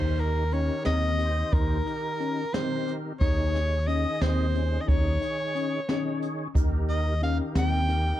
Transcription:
0.00 0.69 D#2 medium
0.00 0.44 D#3 medium
0.00 0.22 D#4 medium
0.00 0.44 D#4 medium
0.00 0.44 G4 medium
0.00 0.44 A#4 medium
0.00 0.21 C5 medium
0.17 0.55 A#4 medium
0.17 closed hi-hat medium
0.51 1.11 D#3 medium
0.51 0.72 C#4 medium
0.51 1.11 D#4 medium
0.51 1.12 G4 medium
0.51 1.12 A#4 medium
0.51 0.85 C#5 medium
0.51 closed hi-hat medium
0.85 1.42 D#2 medium
0.85 1.24 C4 medium
0.85 1.55 D#5 loud
0.85 snare medium
0.85 closed hi-hat medium
1.17 1.77 D#3 medium
1.17 1.78 D#4 medium
1.17 1.78 G4 medium
1.17 1.78 C5 medium
1.17 closed hi-hat medium
1.53 1.81 D#2 medium
1.53 1.91 D#4 medium
1.53 2.55 A#4 medium
1.53 kick loud
1.53 closed hi-hat medium
1.85 2.45 D#3 medium
1.85 2.45 D#4 medium
1.85 2.45 G4 medium
1.85 2.46 A#4 medium
1.85 closed hi-hat soft
2.20 2.39 C#4 medium
2.20 closed hi-hat medium
2.53 3.12 D#3 medium
2.53 2.91 C4 medium
2.53 3.13 D#4 medium
2.53 3.13 G4 medium
2.53 3.13 A#4 medium
2.53 2.94 C5 medium
2.53 snare loud
2.53 closed hi-hat medium
2.88 closed hi-hat medium
3.19 4.04 D#2 medium
3.19 3.79 D#3 medium
3.19 3.80 D#4 medium
3.19 3.58 D#4 medium
3.19 3.80 G#4 medium
3.19 3.89 C#5 medium
3.19 3.80 C#5 medium
3.19 kick medium
3.19 closed hi-hat medium
3.55 snare soft
3.55 closed hi-hat medium
3.87 4.46 D#3 medium
3.87 4.06 C#4 medium
3.87 4.46 D#4 medium
3.87 4.47 G#4 medium
3.87 4.23 D#5 medium
3.87 4.47 D#5 medium
3.87 closed hi-hat medium
4.21 4.77 D#2 medium
4.21 4.59 C4 medium
4.21 4.83 C5 medium
4.21 snare medium
4.21 closed hi-hat medium
4.53 5.13 D#3 medium
4.53 5.13 C#4 medium
4.53 5.13 D#4 medium
4.53 5.13 G#4 medium
4.53 closed hi-hat medium
4.81 4.90 D#5 medium
4.88 5.16 D#2 medium
4.88 5.25 D#4 medium
4.88 6.22 C#5 medium
4.88 kick loud
4.88 closed hi-hat medium
5.20 5.80 D#3 medium
5.20 5.80 D#4 medium
5.20 5.80 G#4 medium
5.20 5.81 C#5 medium
5.20 closed hi-hat medium
5.55 5.74 C#4 medium
5.55 closed hi-hat medium
5.88 6.47 D#3 medium
5.88 6.26 C#4 medium
5.88 6.48 D#4 medium
5.88 6.48 G#4 medium
5.88 6.48 C#5 loud
5.88 snare medium
5.88 closed hi-hat medium
6.22 closed hi-hat medium
6.55 7.39 D#2 medium
6.55 7.14 D#3 medium
6.55 7.14 D#4 medium
6.55 6.93 D#4 medium
6.55 7.14 G4 medium
6.55 7.15 A#4 loud
6.55 kick loud
6.55 closed hi-hat medium
6.55 shaker soft
6.89 7.20 D#5 medium
6.89 closed hi-hat soft
6.89 shaker soft
7.21 7.81 D#3 medium
7.21 7.41 C#4 medium
7.21 7.81 D#4 medium
7.21 7.81 G4 medium
7.21 7.82 A#4 medium
7.21 7.38 F5 medium
7.21 closed hi-hat medium
7.55 8.11 D#2 medium
7.55 7.93 C4 medium
7.55 8.20 G5 loud
7.55 snare medium
7.55 closed hi-hat medium
7.55 shaker soft
7.88 8.20 D#3 medium
7.88 8.20 D#4 medium
7.88 8.20 G4 medium
7.88 8.20 A#4 medium
7.88 closed hi-hat medium

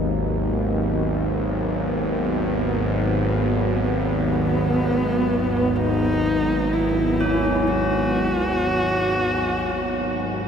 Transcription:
0.00 10.48 G#1 medium
0.00 10.48 D#2 medium
0.00 10.48 G#2 medium
0.00 10.48 F#3 medium
0.00 10.48 B3 medium
3.89 5.78 B3 medium
5.77 6.75 D#4 loud
6.73 7.69 E4 medium
7.21 10.48 C#4 medium
7.68 10.48 F#4 medium

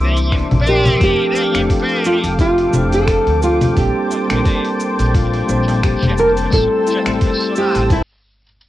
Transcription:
0.00 0.40 C2 medium
0.00 1.03 E3 medium
0.00 1.03 A#3 medium
0.00 1.01 C4 medium
0.00 0.31 D4 medium
0.00 1.01 D4 medium
0.00 1.76 E4 loud
0.00 1.02 G4 medium
0.00 0.11 A4 medium
0.00 0.29 A#4 medium
0.00 0.97 C5 medium
0.00 0.98 E5 medium
0.00 1.03 A5 medium
0.00 0.99 D6 medium
0.17 open hi-hat soft
0.17 shaker soft
0.32 1.35 D4 medium
0.32 finger snap medium
0.32 kick medium
0.32 open hi-hat medium
0.32 shaker soft
0.51 0.92 A#1 medium
0.51 open hi-hat soft
0.51 low conga medium
0.66 1.00 G4 medium
0.66 2.78 A#4 medium
0.66 shaker medium
0.86 open hi-hat soft
0.86 low conga medium
0.86 shaker soft
0.99 1.13 F1 loud
0.99 1.49 F3 medium
0.99 1.50 A3 medium
0.99 1.50 C4 medium
0.99 1.50 D4 medium
0.99 1.50 G4 loud
0.99 3.75 A4 medium
0.99 3.74 F5 medium
0.99 8.03 G5 medium
0.99 6.49 D6 medium
0.99 kick loud
0.99 open hi-hat medium
0.99 shaker soft
1.03 2.02 G4 medium
1.35 4.15 D4 medium
1.35 shaker medium
1.52 1.65 F1 medium
1.52 2.68 F3 medium
1.52 2.69 A3 medium
1.52 2.70 C4 medium
1.52 2.70 D4 medium
1.52 finger snap medium
1.52 open hi-hat soft
1.52 shaker soft
1.57 2.71 A4 medium
1.70 4.11 F4 medium
1.70 kick loud
1.70 open hi-hat medium
1.70 shaker soft
1.89 open hi-hat soft
2.04 2.15 F4 medium
2.04 shaker medium
2.24 2.65 F1 medium
2.24 open hi-hat soft
2.24 shaker soft
2.39 2.81 F4 medium
2.39 3.42 G4 loud
2.39 kick loud
2.39 open hi-hat medium
2.39 shaker soft
2.58 open hi-hat soft
2.71 3.16 F1 medium
2.71 3.72 F3 medium
2.71 3.72 A3 medium
2.71 3.73 C4 medium
2.71 3.74 D4 medium
2.71 low conga medium
2.71 shaker medium
2.75 3.74 C5 medium
2.81 2.94 E4 medium
2.92 3.43 A4 loud
2.92 open hi-hat soft
2.92 shaker soft
3.08 5.27 A4 loud
3.08 finger snap medium
3.08 kick loud
3.08 open hi-hat medium
3.08 shaker soft
3.27 3.68 D2 medium
3.27 open hi-hat soft
3.42 3.78 F4 medium
3.42 5.78 G4 medium
3.42 shaker medium
3.61 open hi-hat soft
3.61 low conga medium
3.61 shaker soft
3.76 3.89 A#1 loud
3.76 4.25 G3 medium
3.76 4.26 A#3 medium
3.76 4.26 C4 medium
3.76 4.26 D4 medium
3.76 5.11 G4 medium
3.76 4.26 A4 loud
3.76 6.50 C5 medium
3.76 8.03 A5 medium
3.76 kick loud
3.76 open hi-hat medium
3.76 shaker soft
4.11 5.14 F4 medium
4.11 shaker medium
4.28 4.40 A#1 medium
4.28 5.44 G3 medium
4.28 5.45 A#3 medium
4.28 5.45 C4 medium
4.28 5.46 D4 medium
4.28 finger snap medium
4.28 open hi-hat soft
4.28 shaker soft
4.33 5.47 A#4 medium
4.45 7.26 D4 medium
4.45 kick loud
4.45 open hi-hat medium
4.45 shaker soft
4.65 open hi-hat soft
4.80 shaker medium
4.99 5.41 A#1 medium
4.99 open hi-hat soft
4.99 shaker soft
5.14 6.93 F4 loud
5.14 kick loud
5.14 open hi-hat medium
5.14 shaker soft
5.33 open hi-hat soft
5.46 5.92 A#1 medium
5.46 6.48 G3 medium
5.46 6.48 A#3 medium
5.46 6.49 C4 medium
5.46 6.49 D4 medium
5.46 shaker medium
5.51 6.50 C5 loud
5.68 open hi-hat soft
5.68 shaker soft
5.83 7.21 G4 loud
5.83 finger snap medium
5.83 kick loud
5.83 open hi-hat medium
5.83 shaker soft
6.03 6.44 F1 loud
6.03 open hi-hat soft
6.03 low conga medium
6.17 6.29 A#4 loud
6.17 7.63 A5 medium
6.17 shaker medium
6.37 open hi-hat soft
6.37 shaker soft
6.51 6.65 A1 loud
6.51 7.01 G3 medium
6.51 7.01 A3 medium
6.51 7.01 C4 medium
6.51 7.02 E4 medium
6.51 7.02 A4 loud
6.51 7.53 A4 loud
6.51 8.03 C5 medium
6.51 8.03 E6 medium
6.51 kick loud
6.51 open hi-hat medium
6.51 shaker soft
6.87 8.03 E4 medium
6.87 shaker medium
7.03 7.16 A1 medium
7.03 8.03 G3 medium
7.03 8.03 A3 medium
7.03 8.03 C4 medium
7.03 8.03 E4 medium
7.03 finger snap medium
7.03 open hi-hat soft
7.03 shaker soft
7.08 8.03 C5 medium
7.21 8.03 G4 medium
7.21 kick loud
7.21 open hi-hat medium
7.21 shaker soft
7.40 open hi-hat soft
7.56 7.89 G4 medium
7.56 shaker medium
7.75 8.03 A1 medium
7.75 open hi-hat soft
7.75 shaker soft
7.90 8.03 E4 loud
7.90 8.03 A4 loud
7.90 kick loud
7.90 open hi-hat medium
7.90 shaker soft

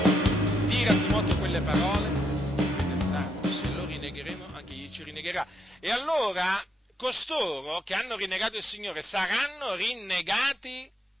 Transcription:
0.04 snare loud
0.04 closed hi-hat medium
0.25 0.99 G#1 medium
0.25 kick medium
0.25 closed hi-hat medium
0.47 closed hi-hat medium
0.68 closed hi-hat medium
0.89 snare loud
0.89 closed hi-hat medium
1.10 1.28 G#1 medium
1.10 kick medium
1.10 closed hi-hat medium
1.31 1.86 C#2 medium
1.31 kick loud
1.31 closed hi-hat medium
1.52 closed hi-hat medium
1.73 snare loud
1.73 closed hi-hat medium
1.94 2.13 C#2 medium
1.94 kick medium
1.94 closed hi-hat medium
2.15 2.71 C#2 medium
2.15 closed hi-hat medium
2.37 closed hi-hat medium
2.58 snare loud
2.58 closed hi-hat medium
2.79 2.98 F2 medium
2.79 kick medium
2.79 closed hi-hat medium
3.01 3.19 F#2 medium
3.01 kick loud
3.01 closed hi-hat medium
3.22 closed hi-hat medium
3.43 snare loud
3.43 closed hi-hat medium
3.64 4.38 C#2 medium
3.64 kick medium
3.64 closed hi-hat medium
3.86 closed hi-hat medium
4.07 closed hi-hat soft
4.28 snare loud
4.28 closed hi-hat medium
4.49 4.67 C#2 medium
4.49 kick medium
4.49 closed hi-hat soft
4.70 5.25 F#2 medium
4.70 kick loud
4.70 closed hi-hat medium
4.92 closed hi-hat medium
5.13 snare medium
5.13 closed hi-hat medium
5.34 5.52 F#2 medium
5.34 kick medium
5.34 closed hi-hat soft
5.55 6.10 F#2 medium
5.55 closed hi-hat medium
5.76 closed hi-hat medium
5.97 snare medium
5.97 closed hi-hat medium
6.18 6.36 F#2 medium
6.18 snare soft
6.29 floor tom medium

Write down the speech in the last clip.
dire a Timoteo quelle parole? Avete notato? Se lo rinnegheremo, anche egli ci rinnegherà. E allora costoro che hanno rinnegato il Signore saranno rinnegati,